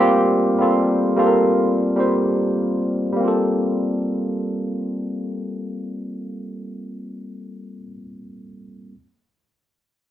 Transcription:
tine electric piano
Already playing: G3 A#3 C4 F4 A#4 C5
0.00 G4
0.58 G3 A#3 C4 F4 A4
1.16 G3 A#3 C4 F4 A4
1.27 A#4
1.96 G3 A#3 C4 F4
2.00 C5
3.13 G3 A#3
3.20 C4 F4
3.28 A4

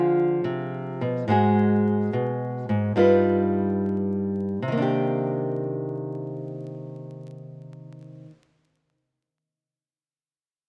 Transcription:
nylon-string guitar
Already playing: D3 F3 F4 G#4
0.44 C3
1.01 B2
1.28 G#2 G#3 F#4 G#4
2.13 B2
2.69 G#2
2.96 G2 G3 D#4 F4 B4
4.62 C3
4.68 D#3
4.72 A#3
4.78 D4
4.82 G4

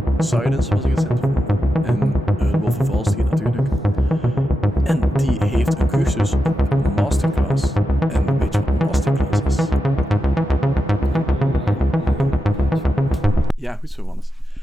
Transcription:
analog synth bass
0.07 C#2
0.19 E3
0.32 B2
0.46 C#3
0.59 C#2
0.71 G#2
0.85 C#2
0.97 E3
1.10 B2
1.23 C#3
1.36 C#2
1.49 G#2
1.62 C#2
1.75 E3
1.89 B2
2.02 C#3
2.15 C#2
2.28 G#2
2.41 C#2
2.54 E3
2.67 B2
2.80 C#3
2.93 C#2
3.06 G#2
3.19 C#2
3.33 E3
3.46 B2
3.59 C#3
3.72 C#2
3.85 G#2
3.98 C#2
4.11 E3
4.24 B2
4.37 C#3
4.50 C#2
4.63 G#2
4.76 C#2
4.89 E3
5.02 C#2
5.15 C#3
5.28 C#2
5.41 G#2
5.54 C#2
5.68 E3
5.80 C#2
5.93 C#3
6.06 C#2
6.19 G#2
6.32 C#2
6.46 E3
6.59 C#2
6.72 C#3
6.85 C#2
6.98 G#2
7.11 C#2
7.24 E3
7.37 C#2
7.50 C#3
7.63 C#2
7.76 G#2
7.89 C#2
8.02 E3
8.15 C#2
8.28 C#3
8.41 C#2
8.54 G#2
8.68 C#2
8.81 E3
8.93 C#2
9.07 C#3
9.20 C#2
9.33 G#2
9.46 C#2
9.59 E3
9.72 C#2
9.85 C#3
9.98 C#2
10.11 G#2
10.24 C#2
10.37 E3
10.50 C#2
10.63 C#3
10.76 C#2
10.89 G#2
11.02 C#2
11.15 E3
11.28 C#2
11.41 C#3
11.54 C#2
11.67 G#2
11.80 C#2
11.93 E3
12.07 C#2
12.20 C#3
12.33 C#2
12.46 G#2
12.59 C#2
12.72 E3
12.85 C#2
12.98 C#3
13.11 C#2
13.24 G#2
13.37 C#2

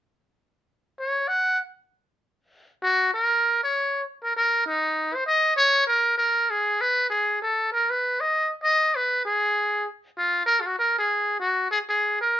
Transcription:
muted trumpet
0.99 C#5
1.28 F#5
2.83 F#4
3.14 A#4
3.63 C#5
4.24 A#4
4.36 A#4
4.67 D#4
5.15 C5
5.27 D#5
5.57 C#5
5.87 A#4
6.18 A#4
6.50 G#4
6.81 B4
7.10 G#4
7.42 A4
7.73 A#4
7.90 B4
8.20 D#5
8.63 D#5
8.96 B4
9.25 G#4
10.18 F4
10.46 A#4
10.61 F4
10.66 F#4
10.79 A#4
10.99 G#4
11.40 F#4
11.71 G#4
11.89 G#4
12.21 A#4

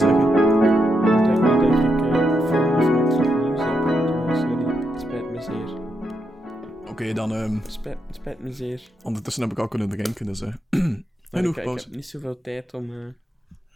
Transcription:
synth keys
Already playing: F#3 A3 C#4 E4 F#4
0.00 G#4
0.34 F#3 A3 C#4 E4 G#4
0.61 F#3 A3 C#4 E4 F#4
1.03 F#3 A3 C#4 E4 A4
1.42 E3 B3 C#4 D#4 G#4
1.69 E3 B3 C#4 D#4 B4
2.11 E3 B3 C#4 D#4 B4
2.50 E3 B3 C#4 D#4 G#4
2.77 E3 B3 C#4 D#4 F#4
3.19 E3 B3 C#4 D#4 G#4
3.58 E3 B3 C#4 D#4 B4
3.85 E3 B3 C#4 D#4 B4
4.27 E3 B3 C#4 D#4 B4
4.66 E3 B3 C#4 D#4 F#4
4.95 B4
5.10 C#5
5.37 E5
5.47 F#3 A3 C#4 E4 G#4
6.01 F#3 A3 C#4 E4 G#4
6.43 F#3 A3 C#4 E4 F#4
6.82 F#3 A3 C#4 E4 G#4
7.10 F#3 A3 C#4 E4 G#4
7.51 F#3 A3 C#4 E4 G#4
7.91 F#3 A3 C#4 E4 F#4
8.18 F#3 A3 C#4 E4 A4
8.60 F#3 A3 C#4 E4 B4
8.99 F#3 A3 C#4 E4 B4
9.28 A5
9.43 G#5
9.55 F#5
9.70 E5
9.82 D#5
9.97 C#5

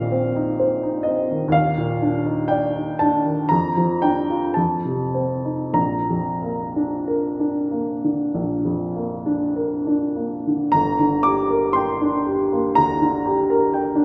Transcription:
upright piano
Already playing: A#1 A#2 D#3 C4 D#4 C5 D#5 F5
0.12 C4
0.36 D#4
0.60 C5
0.83 D#4
1.03 C4 D#5
1.31 D#3
1.48 D#2
1.52 F5
1.78 A#2
2.02 D4
2.26 D#4
2.48 D5 G5
2.75 D#4
2.99 D4 A5
3.25 D#3
3.49 F2 A#5
3.77 F3
4.02 D4 G5
4.30 F4
4.54 F2 A5
4.85 C3
5.15 C4
5.45 D#4
5.73 A#1 A#5
6.10 F2
6.43 A#3
6.76 D4
7.08 A#4
7.40 D4
7.71 A#3
8.04 D3
8.35 A#1
8.65 F2
8.96 A#3
9.26 D4
9.56 A#4
9.87 D4
10.16 A#3
10.47 D3
10.72 G1 A#5
10.99 D3
11.23 G4 D6
11.51 A#4
11.73 G5 C6
12.01 D4
12.27 G4
12.53 A#3
12.75 D2 A#5
13.02 D3
13.26 G4
13.50 A#4
13.74 G5
13.95 D4

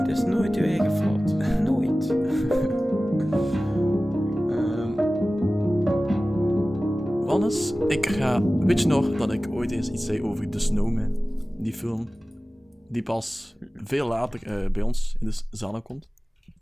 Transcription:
felt piano
Already playing: G#2 D#3 G#3 A#3 C4 D#4 D#5 F5
0.18 A#3
0.39 G#3
0.60 D#3
0.79 G#2 D#5
1.03 G#3
1.25 D#3
1.47 A#3
1.67 C4
1.88 D#4
2.10 C4 A#4
2.30 D#4
2.51 C4 C5
2.71 A#3
2.92 G#3
3.12 D#3
3.33 C#2 C#5
3.53 G#2
3.74 F3
3.93 G#3
4.14 D#4
4.37 F4
4.57 D#4
4.78 F4
4.98 D#4 D#5
5.21 G#3
5.42 G#2
5.64 F3
5.87 C#2 C#5
6.10 G#2
6.33 F3
6.56 G#3
6.82 D#4
7.06 F4
7.30 D#4 G#4
7.55 F4
7.81 D#4 A#4
8.09 G#3
8.36 G#2
8.44 G#1
8.53 D#2
8.60 G#3
8.65 F3 A#3
8.77 C4
8.85 D#4
8.92 G#4

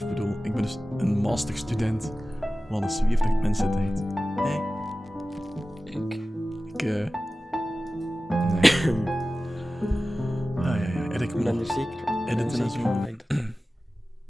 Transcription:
grand piano
Already playing: F2 C3 G#3 G#4 C5 F5 G#5
0.54 C4
0.91 C3
1.28 D2
1.66 A2
2.04 D3
2.42 E5
2.81 E3 G5
3.21 A2 A5
3.59 G2 B4 G5
3.97 D3
4.17 A5
4.36 B3 D5 B5
5.15 D4
5.56 D3
5.95 A2
6.34 E3
6.75 B3
7.14 A5
7.53 E4 A5
7.93 E3
8.30 F2 C5 G#5
8.68 C3
9.06 F3 C5 G#5
9.81 G#3
10.18 C3
10.57 F2
10.95 D3
11.34 F3
11.70 A5
12.07 A3 A5
12.46 D3
12.85 G2 C5 G5

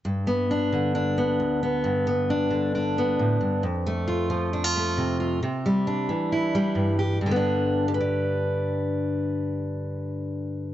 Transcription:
steel-string acoustic guitar
0.05 G2
0.27 B3
0.51 D4
0.72 D3
0.95 D4
1.18 B3
1.40 D2
1.63 B3
1.84 G2
2.07 B3
2.30 D4
2.50 D3
2.75 D4
2.98 B3
3.19 A2
3.41 G2
3.63 F2
3.86 A3
4.08 F4
4.30 F3
4.53 D4
4.64 F4
4.76 A3
4.97 C3
5.20 F4
5.43 C3
5.66 G3
5.87 D4
6.09 E3
6.32 E4
6.55 G3
6.75 G2
6.99 G4
7.21 G2
7.26 D3
7.31 B3
7.36 D4
7.88 G4
7.94 B4
8.01 D5

